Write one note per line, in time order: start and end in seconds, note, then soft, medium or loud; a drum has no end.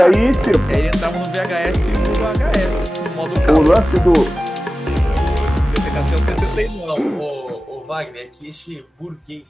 0.13 0.52 F1 loud
0.13 3.32 C3 medium
0.13 3.32 F3 medium
0.13 3.32 G#3 medium
0.13 6.34 F4 medium
0.13 4.01 F4 medium
0.13 0.66 C5 loud
0.13 kick loud
0.13 closed hi-hat medium
0.33 kick medium
0.33 closed hi-hat medium
0.44 3.36 C5 medium
0.44 cross-stick medium
0.44 closed hi-hat medium
0.54 0.72 G1 loud
0.54 closed hi-hat medium
0.74 0.83 D#1 loud
0.74 1.10 D#5 medium
0.74 kick loud
0.74 closed hi-hat medium
0.94 4.45 G#5 medium
0.94 snare loud
0.94 closed hi-hat medium
1.04 cross-stick medium
1.14 1.87 F5 medium
1.25 closed hi-hat medium
1.34 closed hi-hat medium
1.45 cross-stick medium
1.65 2.24 G#1 loud
1.65 cross-stick medium
1.74 kick loud
1.74 closed hi-hat medium
1.95 2.47 C5 medium
1.95 kick medium
1.95 closed hi-hat medium
2.05 cross-stick medium
2.05 closed hi-hat medium
2.15 closed hi-hat medium
2.35 kick loud
2.35 closed hi-hat medium
2.45 2.84 F1 loud
2.55 3.28 D#5 medium
2.55 snare loud
2.55 closed hi-hat medium
2.65 cross-stick medium
2.86 closed hi-hat medium
2.95 closed hi-hat medium
3.06 cross-stick medium
3.26 cross-stick medium
3.35 3.74 A#1 loud
3.35 6.34 C#3 medium
3.35 6.34 F3 medium
3.35 6.34 A#3 medium
3.35 6.38 A#4 medium
3.35 3.88 C#5 loud
3.35 kick loud
3.35 closed hi-hat medium
3.56 kick medium
3.56 closed hi-hat medium
3.66 cross-stick medium
3.66 closed hi-hat medium
3.76 3.94 C2 loud
3.76 closed hi-hat medium
3.96 4.05 G#1 loud
3.96 4.32 F5 medium
3.96 kick loud
3.96 closed hi-hat medium
4.02 6.38 F5 medium
4.15 6.38 C#6 medium
4.15 snare loud
4.15 closed hi-hat medium
4.27 cross-stick medium
4.36 5.09 G5 loud
4.47 closed hi-hat medium
4.56 closed hi-hat medium
4.67 cross-stick medium
4.87 5.46 C#2 loud
4.87 cross-stick medium
4.97 kick loud
4.97 closed hi-hat medium
5.17 5.69 G#5 loud
5.17 kick medium
5.17 closed hi-hat medium
5.27 cross-stick medium
5.27 closed hi-hat medium
5.37 closed hi-hat medium
5.47 6.26 C#2 loud
5.57 kick loud
5.57 closed hi-hat medium
5.77 6.37 G#5 medium
5.77 snare loud
5.77 closed hi-hat medium
5.88 cross-stick medium
6.08 closed hi-hat medium
6.17 closed hi-hat medium
6.28 6.37 G#1 loud
6.28 cross-stick medium
6.37 6.56 F1 loud
6.37 6.56 C3 medium
6.37 6.56 F3 medium
6.37 6.56 A3 medium
6.37 7.95 F4 medium
6.37 6.56 F4 medium
6.37 6.53 A5 medium
6.37 kick loud
6.37 crash medium
6.44 7.95 C5 medium